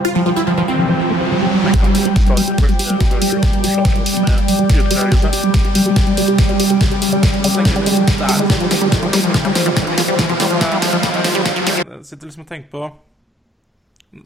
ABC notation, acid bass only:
X:1
M:4/4
L:1/16
Q:1/4=142
K:Fdor
V:1 name="Acid bass" clef=bass
F F, F, F F, F, F F, F, F =A, F =E, G, C E, | G, G G, G, G G, G, G G, G, G G, G, G G, G, | G G, G, G G, G, G G, G, G G, G, G G, G, G | G, G, G G, G, G G, G, G G, G, G G, G, G G, |
G, G G, G, G G, G, G G, G, A, F, G, z G A, | G, F, F, G, F, F, G, F, F, G, F, F, G, F, F, G, | F, F, G, F, F, G, F, F, G, F, F, G, F, F, G, F, |]